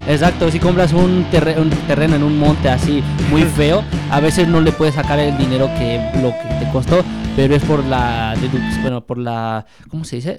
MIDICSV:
0, 0, Header, 1, 5, 480
1, 0, Start_track
1, 0, Key_signature, 2, "major"
1, 0, Tempo, 368777
1, 804, Time_signature, 4, 2, 24, 8
1, 11562, End_track
2, 0, Start_track
2, 0, Title_t, "Lead electric guitar"
2, 0, Program_c, 0, 29
2, 5375, Note_on_c, 0, 81, 88
2, 5831, Note_off_c, 0, 81, 0
2, 5833, Note_on_c, 0, 77, 92
2, 6054, Note_off_c, 0, 77, 0
2, 6060, Note_on_c, 0, 74, 84
2, 6301, Note_off_c, 0, 74, 0
2, 6333, Note_on_c, 0, 72, 77
2, 6545, Note_off_c, 0, 72, 0
2, 6550, Note_on_c, 0, 69, 94
2, 6786, Note_off_c, 0, 69, 0
2, 6788, Note_on_c, 0, 65, 77
2, 7020, Note_on_c, 0, 62, 101
2, 7026, Note_off_c, 0, 65, 0
2, 7260, Note_on_c, 0, 64, 97
2, 7262, Note_off_c, 0, 62, 0
2, 8670, Note_off_c, 0, 64, 0
2, 11142, Note_on_c, 0, 81, 107
2, 11562, Note_off_c, 0, 81, 0
2, 11562, End_track
3, 0, Start_track
3, 0, Title_t, "Distorted electric guitar"
3, 0, Program_c, 1, 30
3, 0, Note_on_c, 1, 54, 58
3, 0, Note_on_c, 1, 59, 78
3, 311, Note_off_c, 1, 54, 0
3, 311, Note_on_c, 1, 47, 77
3, 326, Note_on_c, 1, 54, 82
3, 330, Note_off_c, 1, 59, 0
3, 345, Note_on_c, 1, 59, 95
3, 554, Note_off_c, 1, 59, 0
3, 569, Note_on_c, 1, 59, 81
3, 591, Note_off_c, 1, 54, 0
3, 607, Note_on_c, 1, 54, 67
3, 782, Note_off_c, 1, 47, 0
3, 792, Note_off_c, 1, 59, 0
3, 796, Note_on_c, 1, 38, 97
3, 811, Note_off_c, 1, 54, 0
3, 817, Note_on_c, 1, 45, 105
3, 833, Note_on_c, 1, 50, 106
3, 1018, Note_off_c, 1, 50, 0
3, 1033, Note_on_c, 1, 50, 84
3, 1061, Note_off_c, 1, 45, 0
3, 1077, Note_on_c, 1, 45, 67
3, 1255, Note_off_c, 1, 38, 0
3, 1264, Note_off_c, 1, 45, 0
3, 1271, Note_on_c, 1, 38, 94
3, 1280, Note_on_c, 1, 45, 105
3, 1286, Note_off_c, 1, 50, 0
3, 1301, Note_on_c, 1, 50, 108
3, 1518, Note_off_c, 1, 50, 0
3, 1534, Note_on_c, 1, 50, 81
3, 1553, Note_off_c, 1, 45, 0
3, 1569, Note_on_c, 1, 45, 63
3, 1755, Note_off_c, 1, 38, 0
3, 2224, Note_on_c, 1, 38, 80
3, 2229, Note_off_c, 1, 45, 0
3, 2239, Note_off_c, 1, 50, 0
3, 2244, Note_on_c, 1, 45, 85
3, 2255, Note_on_c, 1, 50, 92
3, 2451, Note_off_c, 1, 50, 0
3, 2466, Note_on_c, 1, 50, 77
3, 2478, Note_off_c, 1, 45, 0
3, 2494, Note_on_c, 1, 45, 62
3, 2690, Note_off_c, 1, 38, 0
3, 2695, Note_on_c, 1, 43, 106
3, 2697, Note_off_c, 1, 50, 0
3, 2711, Note_off_c, 1, 45, 0
3, 2724, Note_on_c, 1, 50, 110
3, 2743, Note_on_c, 1, 55, 115
3, 2922, Note_off_c, 1, 55, 0
3, 2938, Note_on_c, 1, 55, 73
3, 2964, Note_off_c, 1, 50, 0
3, 2979, Note_on_c, 1, 50, 65
3, 3160, Note_off_c, 1, 43, 0
3, 3171, Note_off_c, 1, 50, 0
3, 3175, Note_on_c, 1, 43, 86
3, 3187, Note_on_c, 1, 50, 88
3, 3190, Note_off_c, 1, 55, 0
3, 3206, Note_on_c, 1, 55, 100
3, 3387, Note_off_c, 1, 55, 0
3, 3403, Note_on_c, 1, 55, 67
3, 3428, Note_off_c, 1, 50, 0
3, 3443, Note_on_c, 1, 50, 62
3, 3664, Note_off_c, 1, 43, 0
3, 4140, Note_on_c, 1, 43, 82
3, 4145, Note_off_c, 1, 50, 0
3, 4160, Note_off_c, 1, 55, 0
3, 4161, Note_on_c, 1, 50, 90
3, 4176, Note_on_c, 1, 55, 90
3, 4365, Note_off_c, 1, 55, 0
3, 4381, Note_on_c, 1, 55, 74
3, 4390, Note_off_c, 1, 50, 0
3, 4406, Note_on_c, 1, 50, 60
3, 4601, Note_off_c, 1, 43, 0
3, 4606, Note_on_c, 1, 38, 92
3, 4612, Note_off_c, 1, 55, 0
3, 4613, Note_off_c, 1, 50, 0
3, 4620, Note_on_c, 1, 45, 93
3, 4628, Note_on_c, 1, 50, 107
3, 4846, Note_off_c, 1, 38, 0
3, 4850, Note_off_c, 1, 45, 0
3, 4862, Note_on_c, 1, 38, 61
3, 4864, Note_off_c, 1, 50, 0
3, 4866, Note_on_c, 1, 45, 77
3, 5060, Note_off_c, 1, 38, 0
3, 5062, Note_off_c, 1, 45, 0
3, 5102, Note_on_c, 1, 50, 93
3, 5106, Note_on_c, 1, 55, 91
3, 5109, Note_on_c, 1, 43, 94
3, 5327, Note_off_c, 1, 43, 0
3, 5332, Note_on_c, 1, 45, 80
3, 5339, Note_off_c, 1, 50, 0
3, 5342, Note_off_c, 1, 55, 0
3, 5344, Note_on_c, 1, 52, 90
3, 5347, Note_on_c, 1, 57, 98
3, 5801, Note_off_c, 1, 45, 0
3, 5810, Note_on_c, 1, 38, 63
3, 5811, Note_off_c, 1, 52, 0
3, 5817, Note_on_c, 1, 45, 74
3, 5824, Note_off_c, 1, 57, 0
3, 6014, Note_off_c, 1, 38, 0
3, 6018, Note_off_c, 1, 45, 0
3, 6544, Note_on_c, 1, 38, 90
3, 6546, Note_on_c, 1, 45, 95
3, 6563, Note_on_c, 1, 50, 106
3, 6784, Note_off_c, 1, 38, 0
3, 6784, Note_off_c, 1, 45, 0
3, 6793, Note_off_c, 1, 50, 0
3, 6800, Note_on_c, 1, 38, 59
3, 6813, Note_on_c, 1, 45, 73
3, 6991, Note_off_c, 1, 38, 0
3, 6997, Note_off_c, 1, 45, 0
3, 7027, Note_on_c, 1, 43, 93
3, 7039, Note_on_c, 1, 50, 89
3, 7049, Note_on_c, 1, 55, 107
3, 7266, Note_off_c, 1, 43, 0
3, 7272, Note_off_c, 1, 50, 0
3, 7277, Note_off_c, 1, 55, 0
3, 7281, Note_on_c, 1, 45, 90
3, 7290, Note_on_c, 1, 52, 100
3, 7292, Note_on_c, 1, 57, 88
3, 7729, Note_off_c, 1, 45, 0
3, 7735, Note_on_c, 1, 38, 64
3, 7739, Note_off_c, 1, 52, 0
3, 7745, Note_on_c, 1, 45, 76
3, 7759, Note_off_c, 1, 57, 0
3, 7940, Note_off_c, 1, 38, 0
3, 7945, Note_off_c, 1, 45, 0
3, 8448, Note_on_c, 1, 38, 93
3, 8458, Note_on_c, 1, 45, 95
3, 8466, Note_on_c, 1, 50, 118
3, 8668, Note_off_c, 1, 38, 0
3, 8684, Note_on_c, 1, 38, 64
3, 8685, Note_off_c, 1, 45, 0
3, 8701, Note_on_c, 1, 45, 71
3, 8707, Note_off_c, 1, 50, 0
3, 8896, Note_off_c, 1, 38, 0
3, 8904, Note_off_c, 1, 45, 0
3, 8927, Note_on_c, 1, 43, 86
3, 8937, Note_on_c, 1, 50, 94
3, 8944, Note_on_c, 1, 55, 104
3, 9134, Note_off_c, 1, 43, 0
3, 9139, Note_on_c, 1, 45, 83
3, 9147, Note_off_c, 1, 50, 0
3, 9150, Note_off_c, 1, 55, 0
3, 9152, Note_on_c, 1, 52, 87
3, 9155, Note_on_c, 1, 57, 104
3, 9629, Note_off_c, 1, 45, 0
3, 9639, Note_off_c, 1, 52, 0
3, 9642, Note_on_c, 1, 38, 71
3, 9644, Note_on_c, 1, 45, 72
3, 9653, Note_off_c, 1, 57, 0
3, 9856, Note_off_c, 1, 38, 0
3, 9857, Note_off_c, 1, 45, 0
3, 9878, Note_on_c, 1, 45, 90
3, 9882, Note_on_c, 1, 52, 103
3, 9898, Note_on_c, 1, 57, 104
3, 10112, Note_off_c, 1, 52, 0
3, 10112, Note_off_c, 1, 57, 0
3, 10117, Note_on_c, 1, 50, 83
3, 10128, Note_on_c, 1, 57, 91
3, 10135, Note_off_c, 1, 45, 0
3, 10143, Note_on_c, 1, 62, 97
3, 10354, Note_on_c, 1, 38, 95
3, 10356, Note_off_c, 1, 50, 0
3, 10361, Note_on_c, 1, 45, 104
3, 10369, Note_off_c, 1, 57, 0
3, 10374, Note_on_c, 1, 50, 117
3, 10388, Note_off_c, 1, 62, 0
3, 10596, Note_off_c, 1, 45, 0
3, 10598, Note_off_c, 1, 38, 0
3, 10612, Note_on_c, 1, 45, 72
3, 10614, Note_on_c, 1, 38, 60
3, 10624, Note_off_c, 1, 50, 0
3, 10822, Note_off_c, 1, 45, 0
3, 10823, Note_off_c, 1, 38, 0
3, 10858, Note_on_c, 1, 43, 87
3, 10873, Note_on_c, 1, 50, 84
3, 10882, Note_on_c, 1, 55, 100
3, 11096, Note_off_c, 1, 43, 0
3, 11102, Note_on_c, 1, 45, 91
3, 11108, Note_off_c, 1, 50, 0
3, 11108, Note_off_c, 1, 55, 0
3, 11113, Note_on_c, 1, 52, 92
3, 11113, Note_on_c, 1, 57, 100
3, 11562, Note_off_c, 1, 45, 0
3, 11562, Note_off_c, 1, 52, 0
3, 11562, Note_off_c, 1, 57, 0
3, 11562, End_track
4, 0, Start_track
4, 0, Title_t, "Picked electric bass"
4, 0, Program_c, 2, 34
4, 0, Note_on_c, 2, 30, 97
4, 224, Note_off_c, 2, 30, 0
4, 322, Note_on_c, 2, 28, 105
4, 702, Note_off_c, 2, 28, 0
4, 796, Note_on_c, 2, 26, 104
4, 1177, Note_off_c, 2, 26, 0
4, 1269, Note_on_c, 2, 30, 97
4, 1652, Note_off_c, 2, 30, 0
4, 1751, Note_on_c, 2, 33, 98
4, 2133, Note_off_c, 2, 33, 0
4, 2234, Note_on_c, 2, 33, 104
4, 2614, Note_off_c, 2, 33, 0
4, 2712, Note_on_c, 2, 31, 102
4, 3092, Note_off_c, 2, 31, 0
4, 3185, Note_on_c, 2, 40, 102
4, 3568, Note_off_c, 2, 40, 0
4, 3660, Note_on_c, 2, 38, 100
4, 4045, Note_off_c, 2, 38, 0
4, 4138, Note_on_c, 2, 28, 92
4, 4523, Note_off_c, 2, 28, 0
4, 4628, Note_on_c, 2, 26, 92
4, 4847, Note_off_c, 2, 26, 0
4, 4855, Note_on_c, 2, 26, 78
4, 5087, Note_off_c, 2, 26, 0
4, 5113, Note_on_c, 2, 31, 91
4, 5336, Note_off_c, 2, 31, 0
4, 5351, Note_on_c, 2, 33, 88
4, 5799, Note_off_c, 2, 33, 0
4, 5822, Note_on_c, 2, 26, 76
4, 6052, Note_off_c, 2, 26, 0
4, 6550, Note_on_c, 2, 26, 95
4, 6777, Note_off_c, 2, 26, 0
4, 6787, Note_on_c, 2, 26, 76
4, 7015, Note_off_c, 2, 26, 0
4, 7032, Note_on_c, 2, 31, 93
4, 7259, Note_off_c, 2, 31, 0
4, 7267, Note_on_c, 2, 33, 95
4, 7720, Note_off_c, 2, 33, 0
4, 7758, Note_on_c, 2, 26, 80
4, 7983, Note_off_c, 2, 26, 0
4, 8467, Note_on_c, 2, 26, 94
4, 8695, Note_off_c, 2, 26, 0
4, 8702, Note_on_c, 2, 26, 81
4, 8935, Note_off_c, 2, 26, 0
4, 8945, Note_on_c, 2, 31, 94
4, 9177, Note_off_c, 2, 31, 0
4, 9196, Note_on_c, 2, 33, 93
4, 9647, Note_off_c, 2, 33, 0
4, 9669, Note_on_c, 2, 26, 75
4, 9900, Note_off_c, 2, 26, 0
4, 9920, Note_on_c, 2, 33, 105
4, 10146, Note_off_c, 2, 33, 0
4, 10160, Note_on_c, 2, 38, 89
4, 10386, Note_off_c, 2, 38, 0
4, 10394, Note_on_c, 2, 26, 94
4, 10623, Note_off_c, 2, 26, 0
4, 10646, Note_on_c, 2, 26, 78
4, 10867, Note_off_c, 2, 26, 0
4, 10875, Note_on_c, 2, 31, 92
4, 11094, Note_off_c, 2, 31, 0
4, 11102, Note_on_c, 2, 33, 97
4, 11562, Note_off_c, 2, 33, 0
4, 11562, End_track
5, 0, Start_track
5, 0, Title_t, "Drums"
5, 316, Note_on_c, 9, 49, 61
5, 324, Note_on_c, 9, 36, 112
5, 330, Note_on_c, 9, 38, 108
5, 446, Note_off_c, 9, 49, 0
5, 454, Note_off_c, 9, 36, 0
5, 461, Note_off_c, 9, 38, 0
5, 798, Note_on_c, 9, 49, 64
5, 802, Note_on_c, 9, 36, 116
5, 812, Note_on_c, 9, 38, 113
5, 928, Note_off_c, 9, 49, 0
5, 932, Note_off_c, 9, 36, 0
5, 942, Note_off_c, 9, 38, 0
5, 1275, Note_on_c, 9, 49, 72
5, 1278, Note_on_c, 9, 36, 120
5, 1289, Note_on_c, 9, 38, 120
5, 1405, Note_off_c, 9, 49, 0
5, 1409, Note_off_c, 9, 36, 0
5, 1420, Note_off_c, 9, 38, 0
5, 1753, Note_on_c, 9, 36, 123
5, 1756, Note_on_c, 9, 49, 73
5, 1771, Note_on_c, 9, 38, 125
5, 1883, Note_off_c, 9, 36, 0
5, 1886, Note_off_c, 9, 49, 0
5, 1901, Note_off_c, 9, 38, 0
5, 2229, Note_on_c, 9, 49, 65
5, 2233, Note_on_c, 9, 36, 113
5, 2244, Note_on_c, 9, 38, 112
5, 2359, Note_off_c, 9, 49, 0
5, 2364, Note_off_c, 9, 36, 0
5, 2374, Note_off_c, 9, 38, 0
5, 2707, Note_on_c, 9, 49, 61
5, 2710, Note_on_c, 9, 36, 118
5, 2721, Note_on_c, 9, 38, 109
5, 2837, Note_off_c, 9, 49, 0
5, 2840, Note_off_c, 9, 36, 0
5, 2852, Note_off_c, 9, 38, 0
5, 3189, Note_on_c, 9, 36, 121
5, 3191, Note_on_c, 9, 49, 69
5, 3205, Note_on_c, 9, 38, 121
5, 3320, Note_off_c, 9, 36, 0
5, 3321, Note_off_c, 9, 49, 0
5, 3336, Note_off_c, 9, 38, 0
5, 3668, Note_on_c, 9, 36, 119
5, 3669, Note_on_c, 9, 49, 68
5, 3683, Note_on_c, 9, 38, 120
5, 3798, Note_off_c, 9, 36, 0
5, 3799, Note_off_c, 9, 49, 0
5, 3814, Note_off_c, 9, 38, 0
5, 4141, Note_on_c, 9, 49, 63
5, 4147, Note_on_c, 9, 36, 112
5, 4155, Note_on_c, 9, 38, 108
5, 4271, Note_off_c, 9, 49, 0
5, 4277, Note_off_c, 9, 36, 0
5, 4286, Note_off_c, 9, 38, 0
5, 4407, Note_on_c, 9, 38, 68
5, 4538, Note_off_c, 9, 38, 0
5, 4621, Note_on_c, 9, 57, 108
5, 4625, Note_on_c, 9, 36, 107
5, 4751, Note_off_c, 9, 57, 0
5, 4756, Note_off_c, 9, 36, 0
5, 5101, Note_on_c, 9, 46, 64
5, 5109, Note_on_c, 9, 36, 117
5, 5116, Note_on_c, 9, 38, 118
5, 5231, Note_off_c, 9, 46, 0
5, 5239, Note_off_c, 9, 36, 0
5, 5246, Note_off_c, 9, 38, 0
5, 5580, Note_on_c, 9, 46, 66
5, 5588, Note_on_c, 9, 36, 112
5, 5711, Note_off_c, 9, 46, 0
5, 5718, Note_off_c, 9, 36, 0
5, 6072, Note_on_c, 9, 36, 100
5, 6072, Note_on_c, 9, 46, 54
5, 6086, Note_on_c, 9, 38, 98
5, 6202, Note_off_c, 9, 36, 0
5, 6202, Note_off_c, 9, 46, 0
5, 6217, Note_off_c, 9, 38, 0
5, 6554, Note_on_c, 9, 36, 104
5, 6557, Note_on_c, 9, 46, 57
5, 6684, Note_off_c, 9, 36, 0
5, 6687, Note_off_c, 9, 46, 0
5, 7033, Note_on_c, 9, 36, 108
5, 7033, Note_on_c, 9, 46, 61
5, 7047, Note_on_c, 9, 38, 117
5, 7163, Note_off_c, 9, 36, 0
5, 7163, Note_off_c, 9, 46, 0
5, 7178, Note_off_c, 9, 38, 0
5, 7505, Note_on_c, 9, 46, 57
5, 7511, Note_on_c, 9, 36, 112
5, 7635, Note_off_c, 9, 46, 0
5, 7641, Note_off_c, 9, 36, 0
5, 7993, Note_on_c, 9, 36, 106
5, 7993, Note_on_c, 9, 46, 51
5, 8007, Note_on_c, 9, 38, 108
5, 8123, Note_off_c, 9, 36, 0
5, 8123, Note_off_c, 9, 46, 0
5, 8137, Note_off_c, 9, 38, 0
5, 8466, Note_on_c, 9, 46, 57
5, 8470, Note_on_c, 9, 36, 100
5, 8596, Note_off_c, 9, 46, 0
5, 8600, Note_off_c, 9, 36, 0
5, 8950, Note_on_c, 9, 36, 123
5, 8953, Note_on_c, 9, 46, 62
5, 8967, Note_on_c, 9, 38, 116
5, 9080, Note_off_c, 9, 36, 0
5, 9083, Note_off_c, 9, 46, 0
5, 9098, Note_off_c, 9, 38, 0
5, 9430, Note_on_c, 9, 36, 121
5, 9431, Note_on_c, 9, 46, 64
5, 9560, Note_off_c, 9, 36, 0
5, 9561, Note_off_c, 9, 46, 0
5, 9914, Note_on_c, 9, 36, 108
5, 9916, Note_on_c, 9, 46, 56
5, 9930, Note_on_c, 9, 38, 100
5, 10044, Note_off_c, 9, 36, 0
5, 10046, Note_off_c, 9, 46, 0
5, 10060, Note_off_c, 9, 38, 0
5, 10394, Note_on_c, 9, 36, 108
5, 10395, Note_on_c, 9, 46, 54
5, 10524, Note_off_c, 9, 36, 0
5, 10525, Note_off_c, 9, 46, 0
5, 10873, Note_on_c, 9, 46, 59
5, 10874, Note_on_c, 9, 36, 108
5, 10887, Note_on_c, 9, 38, 114
5, 11003, Note_off_c, 9, 46, 0
5, 11004, Note_off_c, 9, 36, 0
5, 11018, Note_off_c, 9, 38, 0
5, 11352, Note_on_c, 9, 46, 56
5, 11357, Note_on_c, 9, 36, 121
5, 11482, Note_off_c, 9, 46, 0
5, 11487, Note_off_c, 9, 36, 0
5, 11562, End_track
0, 0, End_of_file